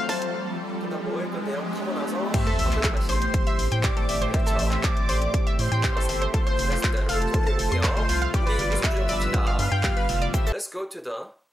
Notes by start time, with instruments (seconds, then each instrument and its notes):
Already playing: ambient pad F3 A3 C4 A4, analog polysynth A3 F4 C5, riser
0.09 synth pluck A5, kick, open hi-hat
0.22 closed hi-hat
0.34 ambient pad B3 D4 G4
2.34 analog polysynth A2 A3 G4 C5, ambient pad E3 A3 C4 G4, synth pluck G4, analog synth lead E5, supersaw synth E6, kick, closed hi-hat, crash, sub drop
2.47 synth pluck A4, closed hi-hat
2.59 analog synth bass A1, open hi-hat
2.71 clap, closed hi-hat
2.84 kick, clap, closed hi-hat
2.97 closed hi-hat
3.09 analog synth bass A1, synth pluck C5, analog synth lead C5, supersaw synth C6, open hi-hat
3.22 closed hi-hat
3.34 kick, closed hi-hat
3.47 synth pluck E5, closed hi-hat
3.59 analog synth bass A1, open hi-hat
3.72 analog synth bass A2, synth pluck G5, closed hi-hat
3.84 synth pluck G4, analog synth lead D5, supersaw synth D6, kick, clap, closed hi-hat
3.97 analog polysynth A2 A3 G4 C5, synth pluck A4, closed hi-hat
4.09 analog synth bass G1, analog polysynth A2 A3 G4 E5, open hi-hat
4.22 synth pluck C5, closed hi-hat
4.34 analog polysynth A2 A3 G4 C5, synth pluck G4, analog synth lead E5, supersaw synth E6, kick, closed hi-hat
4.47 synth pluck A4, closed hi-hat
4.59 analog synth bass A1, open hi-hat
4.71 clap, closed hi-hat
4.84 analog synth lead D5, supersaw synth D6, kick, clap, closed hi-hat
4.97 closed hi-hat
5.09 analog synth bass A1, synth pluck C5, open hi-hat
5.22 closed hi-hat
5.34 kick, closed hi-hat
5.47 synth pluck E5, closed hi-hat
5.59 analog synth bass A2, analog synth lead C5, supersaw synth C6, open hi-hat
5.72 analog synth bass A2, synth pluck G5, closed hi-hat
5.84 synth pluck G4, kick, clap, closed hi-hat
5.97 analog polysynth A2 A3 G4 C5, synth pluck A4, closed hi-hat
6.09 analog synth bass G1, analog polysynth A3 G4 E5, open hi-hat
6.22 synth pluck C5, closed hi-hat
6.34 ambient pad C3 F3 F4, analog polysynth A3 F4 C5, synth pluck A4, analog synth lead C5, supersaw synth C6, kick, closed hi-hat
6.47 synth pluck C5, closed hi-hat
6.59 analog synth bass F1, open hi-hat
6.71 clap, closed hi-hat
6.84 kick, clap, closed hi-hat
6.97 closed hi-hat
7.09 analog synth bass F1, analog synth lead A4, synth pluck F5, supersaw synth A5, open hi-hat
7.22 closed hi-hat
7.34 kick, closed hi-hat
7.47 synth pluck A5, closed hi-hat
7.59 analog synth bass F1, open hi-hat
7.72 analog synth bass F2, synth pluck C6, closed hi-hat
7.84 synth pluck A4, analog synth lead C5, supersaw synth C6, kick, clap, closed hi-hat
7.97 analog polysynth A3 F4 C5, synth pluck C5, closed hi-hat
8.09 analog synth bass C2, analog polysynth A3 F4 F5, open hi-hat
8.22 synth pluck F5, closed hi-hat
8.34 analog polysynth G2 G3 F4 B4, ambient pad D3 G3 B3, synth pluck G4, analog synth lead D5, supersaw synth D6, kick, closed hi-hat
8.47 synth pluck B4, closed hi-hat
8.59 analog synth bass G1, open hi-hat
8.71 clap, closed hi-hat
8.84 analog synth lead E5, supersaw synth E6, kick, clap, closed hi-hat
8.97 closed hi-hat
9.09 analog synth bass G1, synth pluck D5, open hi-hat
9.22 closed hi-hat
9.34 kick, closed hi-hat
9.47 synth pluck F5, closed hi-hat
9.59 analog synth bass G2, analog synth lead F5, supersaw synth F6, open hi-hat
9.72 analog synth bass G2, synth pluck G5, closed hi-hat
9.84 analog polysynth G2 G3 F4 B4, synth pluck G4, kick, clap, closed hi-hat
9.97 synth pluck B4, closed hi-hat
10.09 analog synth bass F1, analog polysynth A2 G3 F4 E5, open hi-hat
10.22 synth pluck D5, closed hi-hat
10.34 analog polysynth A2 A3 G4 C5, ambient pad C3 A3 E4, synth pluck G4, analog synth lead E5, supersaw synth E6, kick, closed hi-hat, cabasa
10.47 synth pluck A4, closed hi-hat, cabasa